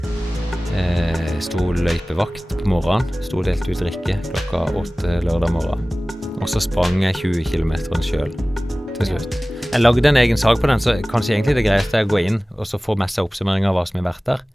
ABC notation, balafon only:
X:1
M:4/4
L:1/16
Q:"Swing 16ths" 1/4=97
K:A
V:1 name="Balafon"
G z B z A2 z3 c z B A z G z | G z c z B2 z3 d z c B z G z | G z B z A2 z3 c z B A z G z | G z B z G2 z3 c z B B z G z |
G z B z A2 z3 c z B A z G z |]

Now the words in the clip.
eh, sto løypevakt på morgenen. Sto og delte ut drikke klokka åtte lørdag morgen. Og så sprang jeg 20 km sjøl til Ja. Jeg lagde en egen sak på den, så kanskje egentlig det greieste er å gå inn og så få med seg oppsummering av hva som har vært der.